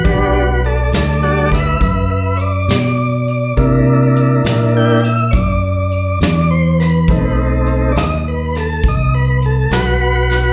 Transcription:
<<
  \new Staff \with { instrumentName = "Tonewheel organ" } { \time 12/8 \key e \minor \tempo 4. = 68 << { <fis' b'>8 <fis' b'>8 <a' d''>8 <a' d''>8 <a' d''>8 <b' e''>8 <b' e''>8 <b' e''>8 <cis'' d''>2 | r2 g''8 e''8 <cis'' d''>4. d''8 c''8 b'8~ | b'8 r4 <d'' dis''>8 b'8 a'8 dis''8 b'8 a'8 <fis' b'>4. | } \\ { <g d'>8 r4. <g d' fis'>8 r2. r8 | <bes d' e'>2 <bes d' e'>8 r2. r8 | <a c' dis'>4. r1 r8 | } >> }
  \new Staff \with { instrumentName = "Fingered electric bass" } { \clef bass \time 12/8 \key e \minor b,,4. d,4. fis,4. b,4. | c4. bes,4. fis,4. e,4. | b,,4. dis,4. c,4. b,,4. | }
  \new DrumStaff \with { instrumentName = "Drums" } \drummode { \time 12/8 <hh bd>4 hh8 <hh sn>4 <hh bd sn>8 <hh bd>4 hh8 <hh sn>4 hh8 | <hh bd>4 hh8 <hh sn>4 hh8 <hh bd>4 hh8 <hh sn>4 <hh sn>8 | <hh bd>4 hh8 <hh sn>4 <hh sn>8 <hh bd>4 hh8 <hh sn>4 <hh sn>8 | }
>>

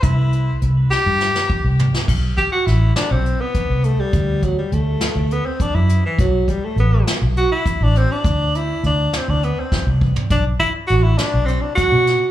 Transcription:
<<
  \new Staff \with { instrumentName = "Tenor saxophone" } { \time 7/8 \key a \dorian \tempo 4 = 102 e'4 r8 g'4. r8 | r8 g'16 fis'16 e'8 d'16 c'8 b8. a16 g16~ | g8 fis16 g16 a4 b16 c'16 d'16 e'8 e16 | fis8 g16 a16 b8 r8 fis'16 e'8 d'16 c'16 d'16~ |
d'8 e'8 d'8 c'16 d'16 b16 c'8 r8. | d'8 e'8 fis'16 e'16 d'8 c'16 d'16 fis'4 | }
  \new Staff \with { instrumentName = "Fingered electric bass" } { \clef bass \time 7/8 \key a \dorian c,4 c,8 r16 g,8 r8 c,8 r16 | b,,8 r8 a,,8 r16 b,,8 r8 c,8 r16 | d,4 d,8 r16 d,8 r8 fis,8 r16 | b,,8 r8 a,,8 r16 b,,8 r8 a,,8 r16 |
d,4 d,8 r16 d,8 r8 c,8 r16 | b,,8 r8 a,,8 r16 b,,8 r8 b,8 r16 | }
  \new DrumStaff \with { instrumentName = "Drums" } \drummode { \time 7/8 <hh bd>8 hh8 hh8 sn8 sn16 sn16 bd8 tomfh16 sn16 | <cymc bd>8 <hh bd>8 <hh sn>8 <hh sn>8 hh8 <hh bd>8 hh8 | <hh bd>8 <hh bd>8 hh8 <hh sn>8 hh8 <hh bd>8 hh8 | <hh bd>8 <hh bd>8 hh8 <hh sn>8 hh8 <hh bd>8 hh8 |
<hh bd>8 hh8 hh8 <hh sn>8 hh8 <bd sn>8 bd16 tomfh16 | <hh bd>8 <hh bd>8 hh8 <hh sn>8 hh8 <hh bd sn>8 <hh sn>8 | }
>>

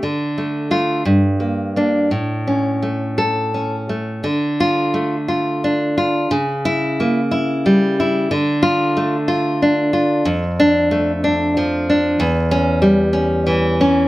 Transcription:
\new Staff \with { instrumentName = "Nylon-string guitar" } { \time 6/8 \key d \minor \tempo 4. = 59 << { r4 f'8 r4 d'8 | r4. a'4 r8 | r8 f'4 r4. | r8 e'4 r4. |
r8 f'4 r4. | r8 d'4 r4. | r8 cis'4 r4. | } \\ { d8 a8 a8 g,8 bes8 bes8 | a,8 cis'8 a4 cis'8 a8 | d4 a8 f'8 d'8 f'8 | cis4 ais8 e'8 g8 e'8 |
d4 a8 f'8 d'8 f'8 | f,4 a8 d'8 f8 d'8 | e,4 g8 cis'8 e8 cis'8 | } >> }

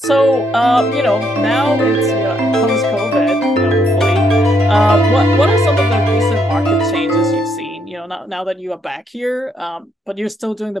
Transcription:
<<
  \new Staff \with { instrumentName = "Violin" } { \time 3/4 \key a \minor \tempo 4 = 102 r4 r16 e'''16 d'''16 e''16 d'''16 r16 d'''16 g''16 | r4 r16 e'''16 d'''16 e''16 d'''16 r16 d'''16 g''16 | r8. d'''16 g''16 d'''16 b''16 e''16 b''16 f''16 b''16 f''16 | r8. d'''16 g''16 d'''16 b''16 e''16 b''16 f''16 b''16 f''16 |
a''8 r2 r8 | }
  \new Staff \with { instrumentName = "Vibraphone" } { \time 3/4 \key a \minor a'16 c''16 e''16 r16 e''16 g''16 c''16 r16 d''16 e''16 r16 c''16 | a'16 c''16 e''16 r16 e''16 g''16 c''16 r16 d''16 e''16 r16 c''16 | a'16 b'16 e''16 f''16 e''16 f''16 b'16 f''16 d''16 e''16 a'16 b'16 | a'16 b'16 e''16 f''16 e''16 f''16 b'16 f''16 d''16 e''16 a'16 b'16 |
c''8 r2 r8 | }
  \new Staff \with { instrumentName = "String section" } { \time 3/4 \key a \minor <g' c''>2.~ | <g' c''>2~ <g' c''>8. r16 | <f' b'>2.~ | <f' b'>2~ <f' b'>8. r16 |
r2. | }
  \new Staff \with { instrumentName = "Marimba" } { \time 3/4 \key a \minor e'16 a'16 r8 c'16 a'16 r8. d'16 r16 c'16 | e'16 a'16 r8 c'16 a'16 r8. d'16 r16 c'16 | f'16 a'16 r16 g'16 d'16 a'16 r8 d'16 e'16 r16 d'16 | f'16 a'16 r16 g'16 d'16 a'16 r8 d'16 e'16 r16 d'16 |
e'8 r2 r8 | }
  \new Staff \with { instrumentName = "Bass clarinet" } { \clef bass \time 3/4 \key a \minor a,2.~ | a,2. | g,2.~ | g,2. |
a,8 r2 r8 | }
>>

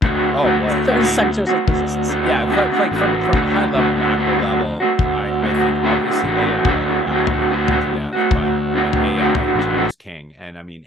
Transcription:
<<
  \new Staff \with { instrumentName = "Clean electric guitar" } { \time 4/4 \key d \mixolydian \tempo 4 = 72 <d a c' fis'>8 <d a c' fis'>16 <a c' fis'>16 <d a c' fis'>16 <a c' fis'>8 <a c' fis'>8. <d a c' fis'>8 <d a c' fis'>16 <a c' fis'>16 <d a c' fis'>16 <a c' fis'>16 | <d a c' fis'>8 <d a c' fis'>16 <a c' fis'>16 <d a c' fis'>16 <a c' fis'>8 <a c' fis'>8. <d a c' fis'>8 <d a c' fis'>16 <a c' fis'>16 <d a c' fis'>16 <a c' fis'>16 | <d a c' fis'>8 <d a c' fis'>16 <a c' fis'>16 <d a c' fis'>16 <a c' fis'>8 <a c' fis'>8. <d a c' fis'>8 <d a c' fis'>16 <a c' fis'>16 <d a c' fis'>16 <a c' fis'>16 | }
  \new Staff \with { instrumentName = "Picked electric bass" } { \clef bass \time 4/4 \key d \mixolydian d,8 d,4. d,4. a,,8 | d,8 d,4. d,4. a,,8 | d,8 d,4. d,4. a,,8 | }
  \new DrumStaff \with { instrumentName = "Drums" } \drummode { \time 4/4 bd4 r4 bd4 r4 | bd4 r4 bd4 r4 | <bd tomfh>8. tomfh16 r16 tomfh8. <bd tomfh>8. tomfh16 r16 tomfh8. | }
>>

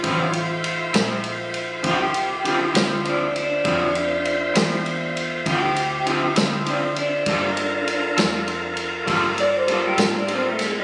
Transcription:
<<
  \new Staff \with { instrumentName = "Tonewheel organ" } { \time 12/8 \key d \minor \tempo 4. = 66 <fis cis'' f''>8 <f' c'' e''>1~ <f' c'' e''>4. | <fis' cis'' f''>8 <f' c'' e''>1~ <f' c'' e''>4. | <f' a' bes'>1. | }
  \new Staff \with { instrumentName = "Clean electric guitar" } { \time 12/8 \key d \minor f'2~ f'8 r8 g'4. f'8 d'8 d'8~ | d'2~ d'8 r8 g'4. f'8 d'8 d'8~ | d'2~ d'8 r4 d''16 c''16 a'16 g'16 f'16 d'16 c'16 a16 gis16 g16 | }
  \new Staff \with { instrumentName = "Clean electric guitar" } { \time 12/8 \key d \minor <d f c' e'>8 r4 <f c' e'>8 r4 <d f c' e'>8 r8 <d f c' e'>8 <f c' e'>8 <d f c' e'>8 r8 | <d f c' e'>8 r4 <f c' e'>8 r4 <d f c' e'>8 r8 <d f c' e'>8 <f c' e'>8 <d f c' e'>8 r8 | <g bes f' a'>8 r4 <bes f' a'>8 r4 <g bes f' a'>8 r8 <g bes f' a'>8 <bes f' a'>8 <g bes f' a'>8 r8 | }
  \new Staff \with { instrumentName = "Fingered electric bass" } { \clef bass \time 12/8 \key d \minor a,,4. bes,,4. c,4. d,4. | f,4. e,4. d,4. d4. | g,4. f,4. g,4. a,4. | }
  \new DrumStaff \with { instrumentName = "Drums" } \drummode { \time 12/8 <bd cymr>8 cymr8 cymr8 <cymr sn>8 cymr8 cymr8 <bd cymr>8 cymr8 cymr8 <cymr sn>8 cymr8 cymr8 | <bd cymr>8 cymr8 cymr8 <cymr sn>8 cymr8 cymr8 <bd cymr>8 cymr8 cymr8 <cymr sn>8 cymr8 cymr8 | <bd cymr>8 cymr8 cymr8 <cymr sn>8 cymr8 cymr8 <bd cymr>8 cymr8 cymr8 <cymr sn>8 cymr8 <cymr sn>8 | }
>>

